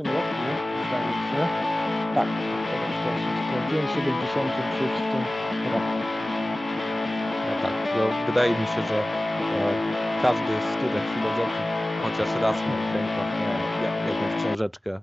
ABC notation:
X:1
M:4/4
L:1/8
Q:1/4=115
K:A
V:1 name="Overdriven electric guitar"
[A,,E,A,CA] [A,,E,A,CA] [A,,E,A,CA] [A,,E,A,CA] [A,,E,A,CA] [A,,E,A,CA] [A,,E,A,CA] [A,,E,A,CA] | [A,,E,A,CA] [A,,E,A,CA] [A,,E,A,CA] [A,,E,A,CA] [A,,E,A,CA] [A,,E,A,CA] [C,G,CG] [E,B,EB] | [A,,A,CEA] [A,,A,CEA] [A,,A,CEA] [A,,A,CEA] [A,,A,CEA] [A,,A,CEA] [A,,A,CEA] [A,,A,CEA] | [A,,A,CEA] [A,,A,CEA] [A,,A,CEA] [A,,A,CEA] [A,,A,CEA] [A,,A,CEA] [=G,D=Gd] [D,A,DA] |
[A,,E,A,CE]2 [E,A,CE] [A,CE] [A,,E,A,CE]2 [E,A,CE] [A,CE] | [A,,E,A,CE]2 [E,A,CE] [A,CE] [A,,E,A,CE]2 [E,A,CE] [A,CE] | [A,,E,A,CE]2 [E,A,CE] [A,CE] [A,,E,A,CE]2 [E,A,CE] [A,CE] |]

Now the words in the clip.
roku zdaje się. Tak, bo teraz właśnie sprawdziłem w 76 roku. No tak, no, wydaje mi się, że e, każdy student filozofii chociaż raz miał w rękach e, jakąś książeczkę